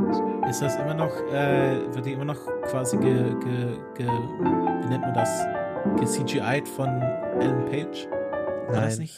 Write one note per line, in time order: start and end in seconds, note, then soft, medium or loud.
0.00 1.46 G3 medium
0.00 1.47 A#3 medium
0.06 1.49 D4 medium
0.06 1.51 F4 medium
0.12 0.45 A4 medium
0.43 0.63 G5 medium
0.64 0.78 E5 medium
0.79 0.99 D5 medium
1.01 1.15 C5 medium
1.16 1.36 A#4 medium
1.38 1.72 A4 soft
1.47 2.93 F#3 medium
1.47 2.94 B3 medium
1.53 2.96 D4 medium
1.53 2.97 E4 medium
1.59 2.99 G#4 medium
2.47 2.61 B4 medium
2.63 2.82 D5 medium
2.84 3.18 B4 medium
2.93 4.39 G3 medium
2.93 4.40 A3 medium
2.99 4.41 C4 medium
2.99 4.44 E4 medium
3.05 4.45 G4 medium
4.08 4.42 A#5 medium
4.39 5.85 F3 medium
4.39 5.87 C4 medium
4.45 5.88 D4 medium
4.45 5.90 E4 medium
4.45 4.65 A5 medium
4.52 5.92 A4 medium
4.67 5.00 G5 medium
5.03 5.17 F5 medium
5.18 5.52 E5 medium
5.18 5.38 G5 medium
5.39 5.54 F5 medium
5.54 5.88 D5 medium
5.76 6.10 C5 medium
5.85 7.31 G3 medium
5.85 5.97 A3 soft
5.91 7.36 A#3 medium
5.91 7.34 D4 medium
5.91 7.36 F4 medium
5.98 7.38 A4 medium
6.86 7.00 F5 medium
7.01 7.21 E5 medium
7.23 7.57 D5 medium
7.32 8.78 F#3 medium
7.32 8.79 B3 medium
7.39 8.79 D4 medium
7.39 8.79 E4 medium
7.45 8.79 G#4 medium
8.12 8.31 C#5 medium
8.32 8.47 D5 medium
8.47 8.67 C#5 medium
8.68 8.79 B4 medium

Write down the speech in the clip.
So. Ist das immer noch, äh, wird die immer noch quasi ge, ge, ge, wie nennt man das, ge-CGI'd von Ellen Page? War Nein, das, nicht?